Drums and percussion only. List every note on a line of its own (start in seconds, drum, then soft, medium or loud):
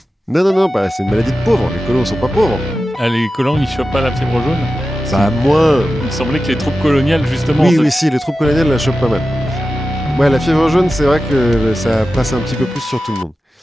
10.91 kick loud
10.91 ride medium
11.31 ride medium
11.53 kick loud
11.53 ride medium
11.93 ride medium
12.14 kick loud
12.14 snare loud
12.14 ride medium
12.54 ride medium
12.76 ride loud
13.16 ride medium